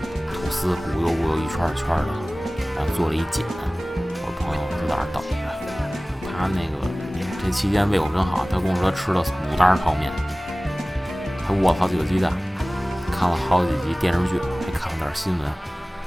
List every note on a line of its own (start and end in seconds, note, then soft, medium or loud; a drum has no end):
0.00 0.14 G3 medium
0.00 0.14 C4 medium
0.00 0.27 D4 medium
0.00 0.15 F4 medium
0.00 0.15 A#4 medium
0.00 0.29 A#4 medium
0.00 snare loud
0.15 0.30 D#2 medium
0.15 kick medium
0.15 hi-hat pedal medium
0.15 ride medium
0.31 0.45 G3 medium
0.31 0.46 C4 medium
0.31 0.46 F4 medium
0.31 0.94 A4 medium
0.31 0.46 A#4 medium
0.31 ride medium
0.45 0.61 G1 medium
0.45 0.71 C#4 medium
0.45 kick medium
0.45 hi-hat pedal medium
0.45 ride medium
0.75 1.15 G3 medium
0.75 1.16 C4 soft
0.75 1.16 F4 medium
0.75 1.02 F4 medium
0.75 1.16 A4 medium
0.75 muted fretless electric bass stroke soft
0.75 hi-hat pedal medium
0.75 ride medium
0.92 1.19 G2 medium
0.92 1.37 G4 medium
0.92 kick medium
1.06 1.31 C#4 medium
1.06 snare medium
1.06 hi-hat pedal medium
1.06 ride medium
1.23 1.35 F1 medium
1.23 kick medium
1.35 1.67 G3 medium
1.35 1.68 A#3 medium
1.35 1.67 C4 medium
1.35 1.51 F4 medium
1.35 1.68 F4 medium
1.35 1.66 A4 medium
1.35 muted fretless electric bass stroke soft
1.35 hi-hat pedal medium
1.35 ride soft
1.54 1.66 F1 medium
1.54 1.79 C4 medium
1.54 ride medium
1.66 1.98 C2 medium
1.66 2.10 G#4 medium
1.66 hi-hat pedal medium
1.66 ride medium
1.97 2.28 G#2 medium
1.97 2.56 A#3 medium
1.97 2.22 C#4 medium
1.97 2.56 D#4 medium
1.97 2.56 G#4 medium
1.97 2.57 C5 medium
1.97 kick medium
1.97 hi-hat pedal medium
1.97 ride soft
2.10 2.24 F#4 medium
2.15 ride soft
2.27 2.43 E2 medium
2.27 2.89 A#4 medium
2.27 hi-hat pedal medium
2.27 ride medium
2.45 2.70 C4 medium
2.45 muted fretless electric bass stroke soft
2.45 snare loud
2.58 2.84 C2 medium
2.58 kick medium
2.58 hi-hat pedal medium
2.58 ride soft
2.75 ride medium
2.88 3.29 F2 loud
2.88 3.18 A#3 medium
2.88 3.18 D#4 medium
2.88 3.14 D#4 medium
2.88 3.19 G#4 medium
2.88 3.18 G#4 medium
2.88 3.18 C5 medium
2.88 kick medium
2.88 hi-hat pedal medium
2.88 ride medium
3.17 3.44 G4 medium
3.17 3.49 A#4 medium
3.17 hi-hat pedal medium
3.17 ride soft
3.35 3.47 A#2 medium
3.35 4.11 A#3 medium
3.35 4.12 D#4 medium
3.35 4.12 G#4 medium
3.35 4.12 C5 medium
3.35 kick medium
3.35 ride soft
3.48 3.74 D#4 medium
3.48 3.78 G#4 medium
3.48 snare medium
3.48 hi-hat pedal medium
3.48 ride medium
3.66 3.78 F2 medium
3.66 kick medium
3.79 3.94 F4 medium
3.79 4.08 A#4 medium
3.79 hi-hat pedal medium
3.79 ride medium
3.96 4.34 F3 medium
3.96 4.22 C4 medium
3.96 kick medium
4.10 5.34 C5 medium
4.10 hi-hat pedal medium
4.10 ride medium
4.40 4.55 F2 medium
4.40 4.65 C#4 medium
4.40 kick medium
4.40 hi-hat pedal medium
4.40 ride medium
4.57 ride soft
4.70 4.85 F2 medium
4.70 5.00 A#3 medium
4.70 5.00 D#4 medium
4.70 5.00 G#4 medium
4.70 5.01 D#5 medium
4.70 hi-hat pedal medium
4.70 ride medium
4.88 5.13 C4 medium
4.88 snare loud
5.01 5.16 D#2 medium
5.01 kick medium
5.01 hi-hat pedal medium
5.01 ride medium
5.16 5.31 A#3 medium
5.16 5.31 D#4 medium
5.16 5.31 G#4 medium
5.16 5.32 C5 medium
5.16 ride medium
5.31 5.46 D2 medium
5.31 5.57 D4 medium
5.31 5.93 E5 loud
5.31 kick medium
5.31 hi-hat pedal medium
5.31 ride medium
5.60 6.01 F#3 medium
5.60 6.01 B3 soft
5.60 6.02 E4 medium
5.60 5.87 F#4 medium
5.60 6.02 A4 medium
5.60 muted fretless electric bass stroke soft
5.60 hi-hat pedal medium
5.60 ride medium
5.79 6.05 D3 medium
5.79 kick medium
5.92 6.17 D4 medium
5.92 snare medium
5.92 hi-hat pedal medium
5.92 ride medium
6.09 6.21 C2 medium
6.09 kick medium
6.21 6.62 F#3 medium
6.21 6.62 B3 medium
6.21 6.62 E4 medium
6.21 6.37 F#4 medium
6.21 6.63 A4 medium
6.21 muted fretless electric bass stroke soft
6.21 snare soft
6.21 hi-hat pedal medium
6.21 ride medium
6.39 6.85 C2 medium
6.39 6.64 C4 medium
6.39 ride medium
6.53 hi-hat pedal medium
6.53 ride medium
6.82 7.16 C3 medium
6.82 7.41 F#3 medium
6.82 7.42 B3 medium
6.82 7.09 D4 medium
6.82 7.42 E4 medium
6.82 7.42 F#4 loud
6.82 6.99 D5 medium
6.82 kick medium
6.82 hi-hat pedal medium
6.82 ride soft
7.00 7.13 E5 medium
7.00 ride medium
7.13 7.29 F#2 medium
7.13 7.70 F#5 medium
7.13 hi-hat pedal medium
7.13 ride medium
7.31 7.56 C4 medium
7.31 muted fretless electric bass stroke soft
7.31 snare medium
7.44 7.70 C2 medium
7.44 kick medium
7.44 hi-hat pedal medium
7.44 ride soft
7.61 ride soft
7.73 8.15 C#2 medium
7.73 8.03 G3 medium
7.73 8.03 C4 medium
7.73 7.99 C#4 medium
7.73 8.04 F4 medium
7.73 8.04 A#4 medium
7.73 kick medium
7.73 hi-hat pedal medium
7.73 ride medium
7.93 snare soft
8.05 8.30 F4 medium
8.05 hi-hat pedal medium
8.05 ride soft
8.20 8.33 F2 medium
8.20 8.97 G3 medium
8.20 8.97 C4 medium
8.20 8.97 F4 medium
8.20 8.98 A#4 medium
8.20 kick medium
8.20 ride soft
8.35 8.60 C#4 medium
8.35 8.84 C5 medium
8.35 snare medium
8.35 hi-hat pedal medium
8.35 ride medium
8.52 8.63 C#2 medium
8.52 kick medium
8.66 8.80 F4 medium
8.66 hi-hat pedal medium
8.66 ride medium
8.82 9.20 C#3 medium
8.82 9.07 C#4 medium
8.82 9.46 C#5 medium
8.82 kick medium
8.82 snare soft
8.97 hi-hat pedal medium
8.97 ride medium
9.27 9.41 C#2 medium
9.27 9.51 C#4 medium
9.27 kick medium
9.27 hi-hat pedal medium
9.27 ride soft
9.44 9.86 D#5 loud
9.44 ride medium
9.55 9.71 C#2 medium
9.55 9.85 G3 medium
9.55 9.85 C4 medium
9.55 9.86 F4 medium
9.55 9.86 G#4 medium
9.55 hi-hat pedal medium
9.55 ride medium
9.74 9.99 C4 medium
9.74 snare loud
9.87 10.02 C2 medium
9.87 10.67 F5 loud
9.87 kick medium
9.87 hi-hat pedal medium
9.87 ride medium
10.03 10.17 G3 medium
10.03 10.17 C4 medium
10.03 10.18 F4 medium
10.03 10.18 A#4 medium
10.03 ride soft
10.18 10.32 D2 medium
10.18 10.42 D4 medium
10.18 kick medium
10.18 hi-hat pedal medium
10.18 ride medium
10.36 snare soft
10.47 10.87 G3 medium
10.47 10.87 C4 soft
10.47 10.88 F4 soft
10.47 10.73 F4 medium
10.47 10.88 A#4 medium
10.47 muted fretless electric bass stroke soft
10.47 hi-hat pedal medium
10.47 ride medium
10.65 10.91 D3 medium
10.65 11.11 D5 medium
10.65 kick medium
10.78 11.04 D4 medium
10.78 snare medium
10.78 hi-hat pedal medium
10.78 ride medium
10.95 11.07 C2 medium
10.95 kick medium
11.07 11.38 G3 medium
11.07 11.39 C4 medium
11.07 11.39 F4 medium
11.07 11.23 F4 medium
11.07 11.39 A#4 medium
11.07 11.27 D#5 medium
11.07 hi-hat pedal medium
11.07 ride medium
11.26 11.38 C2 medium
11.26 11.51 D4 medium
11.26 11.86 D5 medium
11.26 ride medium
11.39 11.71 G1 medium
11.39 hi-hat pedal medium
11.39 ride medium
11.68 12.02 F2 medium
11.68 12.27 A3 medium
11.68 12.28 D4 medium
11.68 11.94 D#4 medium
11.68 12.28 G4 medium
11.68 12.28 B4 medium
11.68 kick medium
11.68 hi-hat pedal medium
11.68 ride soft
11.86 ride medium
12.00 12.14 B1 medium
12.00 hi-hat pedal medium
12.00 ride medium
12.16 12.41 D4 medium
12.16 snare loud
12.30 12.56 G2 medium
12.30 kick medium
12.30 hi-hat pedal medium
12.30 ride soft
12.47 ride soft
12.59 13.01 C2 medium
12.59 12.89 G3 medium
12.59 12.89 C4 medium
12.59 12.85 D#4 medium
12.59 13.04 F4 medium
12.59 12.90 F4 medium
12.59 12.90 A#4 medium
12.59 kick medium
12.59 hi-hat pedal medium
12.59 ride medium
12.91 13.16 G4 medium
12.91 hi-hat pedal medium
12.91 ride soft
13.07 13.19 F2 medium
13.07 13.83 G3 medium
13.07 13.84 C4 medium
13.07 13.84 F4 medium
13.07 13.48 G4 medium
13.07 13.84 A#4 medium
13.07 kick medium
13.07 ride soft
13.21 13.46 D#4 medium
13.21 snare medium
13.21 hi-hat pedal medium
13.21 ride medium
13.38 13.50 C2 medium
13.38 kick medium
13.51 13.66 G4 medium
13.51 13.83 C5 loud
13.51 hi-hat pedal medium
13.51 ride medium
13.69 14.06 C3 medium
13.69 13.94 D4 medium
13.69 kick medium
13.69 snare soft
13.82 14.72 A#4 medium
13.82 hi-hat pedal medium
13.82 ride medium
14.01 snare soft
14.12 14.27 C2 medium
14.12 14.38 D#4 medium
14.12 kick medium
14.12 hi-hat pedal medium
14.12 ride soft
14.30 ride medium
14.42 14.57 C2 medium
14.42 14.72 G3 medium
14.42 14.72 C4 medium
14.42 14.72 F4 medium
14.42 14.73 A#4 medium
14.42 hi-hat pedal medium
14.42 ride medium
14.60 14.78 D4 medium
14.60 snare loud
14.73 14.78 D#2 medium
14.73 14.78 C5 medium
14.73 kick medium
14.73 hi-hat pedal medium
14.73 ride medium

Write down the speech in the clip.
吐丝，咕悠咕悠一圈一圈的。然后做了一茧，我朋友就在那等着。他那个这期间胃口真好，他跟我说吃了五袋泡面，还卧了好几个鸡蛋，看了好几集电视剧，还看了点新闻。